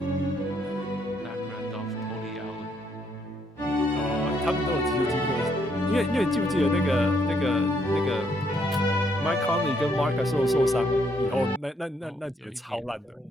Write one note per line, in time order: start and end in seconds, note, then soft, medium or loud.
0.00 0.37 F#1 medium
0.00 0.37 F#2 medium
0.00 0.40 C#4 medium
0.00 0.39 D4 medium
0.00 0.40 C#5 medium
0.40 1.17 G1 medium
0.40 1.17 G2 medium
0.40 1.16 B3 medium
0.40 0.78 E4 medium
0.40 1.15 B4 medium
0.77 1.18 F#4 medium
1.17 3.32 A1 medium
1.17 3.33 A2 medium
1.17 1.97 B3 medium
1.17 3.20 E4 medium
1.17 1.96 B4 medium
1.98 3.20 A3 medium
1.98 3.19 A4 medium
3.58 4.99 D2 medium
3.58 4.99 D2 loud
3.58 3.75 D4 loud
3.58 4.99 F#5 medium
3.58 4.28 F#5 loud
3.58 4.28 A5 medium
3.77 3.95 F#4 loud
3.95 4.32 E4 loud
4.31 5.03 F#4 loud
4.31 4.68 E5 loud
4.31 4.68 B5 medium
4.68 5.04 D5 medium
4.68 5.70 A5 medium
5.03 5.71 E1 medium
5.03 5.72 E2 medium
5.03 5.37 A4 loud
5.03 5.38 E5 medium
5.03 5.38 F#5 loud
5.37 5.45 B4 loud
5.37 5.70 D5 medium
5.37 5.72 E5 medium
5.45 5.54 A4 medium
5.54 5.63 G4 medium
5.63 5.72 A4 medium
5.70 7.78 F#1 medium
5.70 7.78 F#2 loud
5.70 7.77 D4 loud
5.70 7.09 D5 medium
5.70 6.06 D5 medium
5.70 6.05 A5 medium
6.06 6.42 C#5 medium
6.06 7.11 A5 medium
6.43 7.13 B4 medium
7.12 7.47 A4 medium
7.12 8.51 A5 medium
7.48 7.82 D5 medium
7.82 9.18 G1 medium
7.82 9.18 G2 medium
7.82 8.17 G4 loud
7.82 8.51 B4 medium
7.82 8.49 B5 medium
8.17 8.51 A4 loud
8.50 9.21 B4 loud
8.50 8.86 E5 medium
8.50 9.21 G5 medium
8.50 9.19 B5 medium
8.86 9.21 D5 medium
9.20 9.92 A1 medium
9.20 9.92 A2 medium
9.20 9.56 B4 medium
9.20 9.90 D5 loud
9.20 9.56 F#5 medium
9.20 9.92 A5 medium
9.56 9.91 A4 medium
9.56 9.92 E5 medium
9.91 11.26 B1 medium
9.91 11.26 B2 medium
9.91 11.28 G4 loud
9.91 11.25 B4 medium
9.91 11.26 D5 medium
9.91 10.25 G5 medium
10.26 11.56 G5 medium
11.28 11.56 G1 medium
11.28 11.56 G2 medium
11.28 11.56 A4 loud
11.28 11.56 C#5 medium
11.28 11.56 F#5 medium